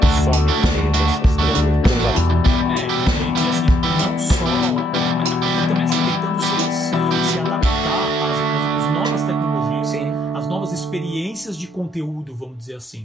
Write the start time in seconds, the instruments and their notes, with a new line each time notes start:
0.01 fingered electric bass D2, clean electric guitar D3 A3 D4 F#4, kick
0.18 muted overdriven electric guitar stroke
0.31 clean electric guitar D3 A3 D4 F#4, closed hi-hat
0.48 overdriven electric guitar D3 A3 D4 F#4
0.62 fingered electric bass D2, clean electric guitar D3 A3 D4 F#4, kick, snare
0.77 clean electric guitar A3 D4 F#4, muted overdriven electric guitar stroke
0.93 clean electric guitar D3 A3 D4 F#4, closed hi-hat
1.07 clean electric guitar A3 D4 F#4
1.24 fingered electric bass D2, kick
1.38 overdriven electric guitar D3, clean electric guitar A3 D4 F#4
1.53 fingered electric bass D2, clean electric guitar D3 A3 D4 F#4, closed hi-hat
1.83 fingered electric bass A1, clean electric guitar D3 A3 D4 F#4, muted overdriven electric guitar stroke, kick, snare
1.98 overdriven electric guitar D3, clean electric guitar A3 D4 F#4
2.14 clean electric guitar E2 B2 E3 G3 B3 E4, fingered electric bass E2, closed hi-hat
2.30 clean electric guitar E3 G3 B3 E4, muted overdriven electric guitar stroke
2.44 clean electric guitar E2 B2 E3 G3 B3 E4, overdriven electric guitar G4, kick
2.60 muted overdriven electric guitar stroke
2.75 clean electric guitar E3 G3 B3 E4, closed hi-hat
2.89 overdriven electric guitar E3 G3 B3 G4
3.05 clean electric guitar E2 B2 E3 G3 B3 E4, kick, snare
3.21 clean electric guitar E3 G3 B3 E4, muted overdriven electric guitar stroke
3.35 clean electric guitar E3 G3 B3 E4, overdriven electric guitar G4, closed hi-hat
3.52 clean electric guitar E3 G3 B3 E4
3.68 kick
3.83 clean electric guitar E3 G3 B3 E4, overdriven electric guitar G4
3.99 clean electric guitar E3 G3 B3 E4, closed hi-hat
4.29 clean electric guitar E2 B2 E3 G3 B3 E4, muted overdriven electric guitar stroke, kick, snare
4.44 clean electric guitar E3 G3 B3 E4, overdriven electric guitar G4
4.61 muted clean electric guitar stroke, closed hi-hat
4.76 clean electric guitar E3 G3 B3 E4, muted overdriven electric guitar stroke
4.93 clean electric guitar E2 B2 E3 G3 B3 E4, overdriven electric guitar G4
5.10 muted overdriven electric guitar stroke
5.24 clean electric guitar E3 G3 B3 E4, closed hi-hat
5.42 overdriven electric guitar E3 G3 B3 G4
5.56 clean electric guitar E2 B2 E3 G3 B3 E4
5.73 clean electric guitar E3 G3 B3 E4, muted overdriven electric guitar stroke
5.89 clean electric guitar E3 G3 B3 E4, closed hi-hat
5.94 overdriven electric guitar G4
6.05 clean electric guitar E3 G3 B3 E4
6.39 clean electric guitar E3 G3 B3 E4, overdriven electric guitar G4
6.57 clean electric guitar E3 G3 B3 E4, closed hi-hat
6.92 clean electric guitar E2 B2 E3 G3 B3 E4, muted overdriven electric guitar stroke
7.09 clean electric guitar E3 G3 B3 E4, overdriven electric guitar G4
7.28 muted clean electric guitar stroke, closed hi-hat
7.44 clean electric guitar E3 G3 B3 E4, muted overdriven electric guitar stroke
7.61 clean electric guitar D3 A3 D4 F#4, kick, ride
9.05 cross-stick